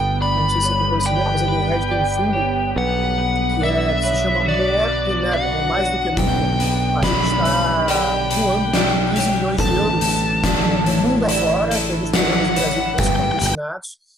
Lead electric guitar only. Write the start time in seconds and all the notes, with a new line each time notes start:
Already playing: G5
0.22 B5
1.06 G5
2.78 F#5
3.64 E5
4.49 D5
5.33 F#5
6.19 G5
7.04 B5
7.90 G5
9.60 A5
12.16 F#5
12.99 G5
13.07 G5
13.16 G5
13.24 G5
13.32 G5
13.39 G5
13.47 G5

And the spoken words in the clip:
Não sei se você tem conhecimento, mas a Edenred tem um fundo que é que se chama More Than Ever, né? mais do que nunca. A gente está doando 15 milhões de euros é, no mundo afora. Tem alguns programas no Brasil que vão ser patrocinados